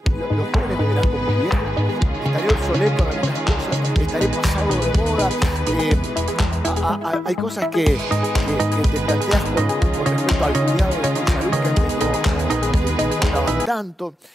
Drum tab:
CC |----------------|----------------|----------------|----------------|
HH |xxxx-xxxxxxxxxxx|xxxxxxxxxxxxxxxx|xxxxxxxxxxxxxxxx|xxxxxxxx--------|
CP |----x-------x---|----x-------x---|----x-------x---|----x-----------|
BD |o---o---o---o---|o---o---o---o---|o---o---o---o---|o---o-----------|

CC |x---------------|----------------|----------------|
HH |xxxxxxxxxxxxxxxx|xxxxxxxxxxxxxxxx|xxxxxxxxxxxxxxxx|
CP |----x-------x---|----x-------x---|----x-------x---|
BD |o---o---o---o---|o---o---o---o---|o---o---o---o---|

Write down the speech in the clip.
los jóvenes me verán como un viejo? ¿Estaré obsoleto en algunas cosas? ¿Estaré pasado de moda? Em, hay cosas que, te planteas con, respecto al cuidado de tu salud que antes no, no, te importaban tanto.